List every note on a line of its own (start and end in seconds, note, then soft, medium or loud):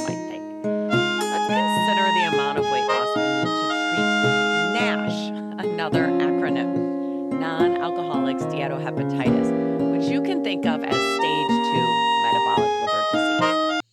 0.00 0.64 G#3 medium
0.00 2.58 D#4 soft
0.08 0.86 F3 medium
0.64 1.48 G#3 medium
0.91 1.70 C3 medium
0.91 1.21 F4 medium
0.91 1.22 F5 loud
1.20 2.30 G#4 medium
1.20 1.47 G#5 medium
1.49 3.97 G#3 medium
1.49 2.25 A#5 loud
1.76 2.53 F3 medium
2.25 2.56 G#5 loud
2.32 2.57 G#4 medium
2.57 3.35 F2 medium
2.57 4.24 G#4 medium
2.62 2.87 G#5 medium
2.89 2.98 A#4 medium
2.89 2.96 C5 medium
2.89 3.18 D#5 medium
3.16 5.89 D#4 medium
3.16 3.42 F5 medium
3.43 4.19 F3 medium
3.43 3.74 D#5 medium
3.73 5.33 F5 loud
3.97 4.78 G#3 medium
4.23 5.01 C3 medium
4.23 5.62 G#4 medium
4.80 5.91 G#3 medium
5.07 5.85 F3 medium
5.63 5.88 G#4 medium
5.92 6.69 C#3 medium
5.92 6.75 F3 medium
5.92 7.31 C4 medium
5.92 6.48 C#4 medium
5.92 7.59 F4 medium
6.48 9.21 C#4 medium
6.76 7.52 F3 medium
7.31 8.13 C4 medium
7.59 8.36 G#2 medium
7.59 9.25 F4 medium
8.14 9.25 C4 medium
8.41 8.95 D#3 medium
8.97 9.24 C#3 medium
9.25 10.02 C3 medium
9.25 10.06 E3 medium
9.25 10.63 A#3 medium
9.25 9.78 C#4 medium
9.25 10.91 G4 medium
9.79 12.53 C#4 medium
10.07 10.84 E3 medium
10.64 11.46 A#3 medium
10.91 11.68 G2 medium
10.91 12.29 G4 medium
10.91 11.18 E5 loud
11.19 11.45 A#5 medium
11.49 12.55 A#3 medium
11.49 12.59 A#5 loud
11.75 12.52 E3 medium
12.32 12.55 G4 medium
12.57 13.34 F2 medium
12.57 13.80 G#4 medium
12.57 12.84 G#5 loud
12.87 13.17 D#5 medium
13.13 13.80 D#4 medium
13.13 13.40 F5 medium
13.39 13.80 F3 medium
13.39 13.50 A#4 medium
13.39 13.50 C5 medium
13.39 13.72 D#5 loud
13.71 13.80 F5 loud